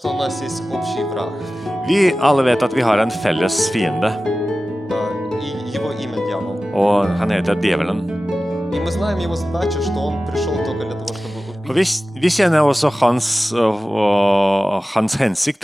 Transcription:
X:1
M:4/4
L:1/16
Q:1/4=68
K:A
V:1 name="Nylon-string guitar"
F E2 F G A2 F E G2 A E F2 G | A F2 G A2 B2 A2 c2 B4 | d6 c2 B4 G F2 G | A12 z4 |]
V:2 name="Nylon-string guitar"
A,, C E, E2 C E, E E, C E, E2 C E, E | A,, B, A, ^D2 B, A, D A,, B, A, D2 B, A, D | =F,, A, A D2 A, A D E,, G, B,, E2 G, B,, E | [A,,CE]16 |]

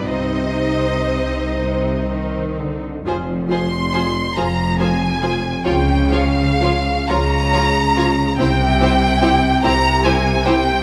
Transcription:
X:1
M:6/8
L:1/16
Q:3/8=46
K:Cm
V:1 name="Violin section"
c8- c2 z2 | [K:Fm] z2 c'4 b2 a4 | g2 f4 b6 | g6 b2 a2 g2 |]
V:2 name="Violin section"
e8- e z3 | [K:Fm] [Ac]2 [Ac]2 [Ac]2 [Ac]2 [Ac]2 [Ac]2 | [Fd]2 [Fd]2 [Fd]2 [Fd]2 [Fd]2 [Fd]2 | [Gc]2 [Gc]2 [Gc]2 [Gc]2 [Gc]2 [Gc]2 |]
V:3 name="Viola section"
[CE]8- [CE]3 z | [K:Fm] [F,F]2 [F,F]2 [F,F]2 [F,F]2 [F,F]2 [F,F]2 | [F,F]2 [F,F]2 [F,F]2 [F,F]2 [F,F]2 [F,F]2 | [C=E]2 [CE]2 [CE]2 [CE]2 [CE]2 [CE]2 |]
V:4 name="Cello section" clef=bass
C,6 C,2 E,2 D,2 | [K:Fm] F,,6 F,,6 | D,6 D,6 | C,6 C,6 |]
V:5 name="Double bass section" clef=bass
C,,8- C,,3 z | [K:Fm] F,,,6 F,,,6 | D,,6 D,,6 | C,,6 C,,6 |]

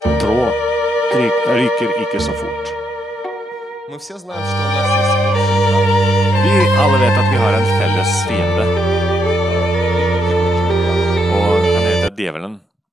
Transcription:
X:1
M:4/4
L:1/16
Q:1/4=60
K:Gm
V:1 name="Violin"
d12 z4 | g4 b4 a c' b a g4 | d12- d2 z2 |]
V:2 name="Violin"
z4 G4 z4 ^F4 | B2 c2 d2 d2 c4 B2 B2 | A2 G2 A4 A2 B2 A2 d2 |]
V:3 name="Viola"
B12- B2 z2 | d4 B4 c4 B4 | A2 G2 A2 B2 A2 G2 A4 |]
V:4 name="Cello" clef=bass
D,,4 z4 D,,4 z4 | G,,16 | F,,16 |]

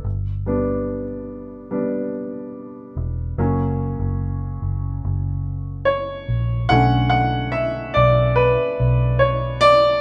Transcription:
X:1
M:4/4
L:1/16
Q:1/4=72
K:F#phr
V:1 name="Grand piano"
z16 | z12 c4 | f2 f2 e2 d2 B4 c2 d2 |]
V:2 name="Grand piano"
z2 [G,B,D]2 z4 [G,B,D]2 z6 | [F,^A,C]16 | [D,A,C]6 z8 z2 |]
V:3 name="Fingered electric bass" clef=bass
G,,,12- G,,,2 E,,,2 | F,,,3 F,,,3 F,,,2 F,,,6 ^A,,,2 | B,,,6 B,,,3 z B,,,6 |]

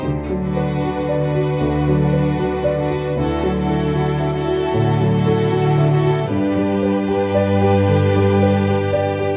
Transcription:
X:1
M:4/4
L:1/8
Q:1/4=77
K:G
V:1 name="Violin section"
z B2 B2 B2 B | A A2 A2 A2 A | B8 |]
V:2 name="Harp"
(3D, D F (3B d B (3D, D F (3B d B | (3D, E F (3A e A (3A, E F (3A e A | (3G,, D G (3B d B (3D, D G (3B d B |]
V:3 name="Grand piano"
(3D,, F, B (3F d F (3D,, F, B (3F d F | (3D,, F, A (3F e F (3A,, F, A (3F e F | (3G,, G, B (3G d G (3D, G, B (3G d G |]
V:4 name="Violin section"
z F2 F2 F2 F | F F2 F2 F2 F | G8 |]
V:5 name="Viola section"
z D2 D2 D2 D | E E2 E2 E2 E | D8 |]
V:6 name="Cello section" clef=bass
D,2 D,2 D,2 D,2 | D,2 D,2 D,2 D,2 | G,,8 |]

